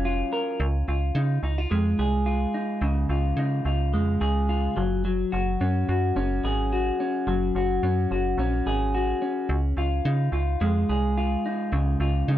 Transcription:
Already playing: F1 F#3 C#4 A#4
0.05 F4
0.33 A#4
0.60 C#2
0.88 C#2 F4
1.15 C#3 D#4
1.43 C#2 D#4
1.58 F4
1.71 F2 G#3
1.99 C2 G#4
2.26 F4
2.54 D#4
2.82 C#2 C#3
3.09 C#2 F4
3.37 C#3 D#4
3.65 C#2 F4
3.94 F2 G#3
4.21 C#2 G#4
4.49 F4
4.76 F#1 F#3
5.05 F#3
5.32 F#1 F#4
5.61 F#2 C#4
5.89 F#2 F#4
6.16 F#1 C#4
6.44 G#1 G#4
6.73 F#4
7.00 C#4
7.27 F#1 F#3
7.55 F#1 F#4
7.83 F#2 C#4
8.11 F#1 F#4
8.38 A#1 C#4
8.66 G#1 G#4
8.94 F#4
9.22 C#4
9.49 C#2
9.77 C#2 F4
10.05 C#3 D#4
10.32 C#2 F4
10.61 F2 G#3
10.89 C2 G#4
11.18 F4
11.46 D#4
11.72 C#2 C#3
12.00 C#2 F4
12.28 C#3 D#4

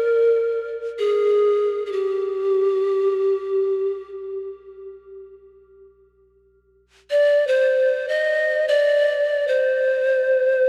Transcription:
Already playing: A#4 F6
0.99 G#4
1.86 G#4
1.92 G4
7.11 D5
7.48 C5
8.08 D#5
8.68 D5
9.48 C5

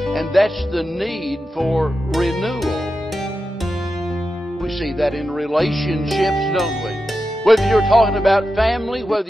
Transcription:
Already playing: G1 G3 B4
0.06 D4
0.57 D2 G3
1.08 D4
1.60 C2 C3
2.10 G3 A#4
2.62 E2 D#4 G#4
3.12 G3 G4
3.60 F2 F3 F4
4.10 C4
4.60 A1 F3
5.11 C4
5.59 D2 D3
6.08 A3 G4
6.58 A1 D3 F#4
7.08 A3 A4
7.57 G1 G3 G4
8.08 D4
8.58 D2 G3
9.09 D4

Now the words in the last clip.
and that's the need for renewal. We see that in relationships, don't we? Whether you're talking about family, whether